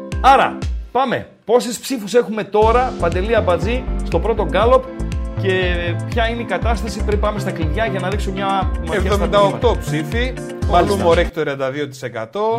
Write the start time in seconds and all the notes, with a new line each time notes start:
0.12 G3 C4 E4 C5, finger snap, kick
0.37 G3 C4 E4 C5
0.62 kick, snare
2.62 F1 C3 G3 A3 C4 F4 A4, kick, crash, downlifter
2.75 closed hi-hat
2.87 G3 C4 F4 A4
3.00 F1, closed hi-hat
3.12 G3 C4 F4 A4, finger snap, kick
3.25 closed hi-hat
3.37 F2 G3 C4 F4 A4
3.50 closed hi-hat
3.62 C2 G3 C4 F4 A4, kick
3.75 closed hi-hat
3.87 G1 G3 C4 F4 A4
3.99 closed hi-hat
4.12 G3 C4 F4 A4, finger snap, kick
4.25 closed hi-hat
4.37 A1 E3 A3 C4 E4 C5
4.49 closed hi-hat
4.62 kick
4.74 closed hi-hat
4.87 A3 C4 E4 C5
5.00 A1, closed hi-hat
5.12 A3 C4 E4 C5, finger snap, kick
5.25 closed hi-hat
5.37 A2 A3 C4 E4 C5
5.50 closed hi-hat
5.62 E2 A3 C4 E4 C5, kick
5.75 closed hi-hat
5.87 A2 A3 C4 E4 C5
5.99 closed hi-hat
6.12 A3 C4 E4 D5, finger snap, kick
6.25 closed hi-hat
6.37 A3 C4 E4 C5
6.49 closed hi-hat
6.62 C2 G3 C4 E4 C5, kick
6.74 muted clean electric guitar stroke, closed hi-hat
6.87 G3 C4 E4 C5
7.00 C2 D4, closed hi-hat
7.12 G3 C4 E4 C5, finger snap, kick
7.25 C4, closed hi-hat
7.37 C3 G3 C4 E4 C5, muted clean electric guitar stroke
7.50 D4, closed hi-hat
7.62 G2 G3 C4 D4 E4 C5, kick
7.75 closed hi-hat
7.87 C3 G3 C4 E4 C5, muted clean electric guitar stroke
7.99 C4, closed hi-hat
8.12 G3 C4 E4 C5, finger snap, muted clean electric guitar stroke, kick
8.25 closed hi-hat
8.37 G3 C4 E4 D5
8.49 D4, closed hi-hat
8.62 D2 F3 A#3 D4 F4 C5, kick
8.74 muted clean electric guitar stroke, closed hi-hat
8.87 A#3 C4 D4 F4 C5, open hi-hat
9.00 D2 D4, closed hi-hat
9.12 A#3 D4 F4 C5, finger snap, kick
9.25 A#3, closed hi-hat
9.37 D3 A#3 D4 F4 C5, muted clean electric guitar stroke, open hi-hat
9.50 C4, closed hi-hat
9.62 F2 A#3 C4 D4 F4 C5, kick
9.75 finger snap, closed hi-hat
9.87 D3 A#3 D4 F4 C5, muted clean electric guitar stroke, open hi-hat
10.00 A#3, closed hi-hat
10.12 A#3 D4 F4 C5, finger snap, muted clean electric guitar stroke, kick
10.25 closed hi-hat
10.37 A#3 D4 F4 C5, open hi-hat
10.49 C4, closed hi-hat
10.62 F2 G3 A3 C4 F4 G4 C5, kick, crash, shaker
10.74 muted clean electric guitar stroke, closed hi-hat, shaker
10.87 A3 C4 F4 G4 C5, open hi-hat, shaker
11.00 D4, closed hi-hat, shaker
11.12 A3 C4 F4 G4 C5, kick, clap, shaker
11.25 C4, closed hi-hat, shaker